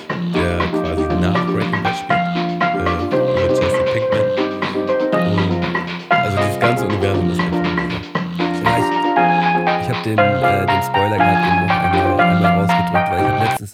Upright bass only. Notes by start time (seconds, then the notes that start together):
0.10 A#1
1.10 A#1
2.11 F2
3.12 C2
4.12 G2
5.12 F2
6.13 C2
7.14 A#1
8.15 F2
9.17 F2
10.18 C2
11.18 A#1
12.19 F2
13.20 C2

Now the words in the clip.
der quasi nach Breaking Bad spielt. Äh, über Jesse Pinkman. Und also dieses ganze Universum ist einfach mega. So. Ja, ich, ich habe den, äh, den Spoiler gerade eben noch einmal, einmal rausgedrückt, weil ich habe letztens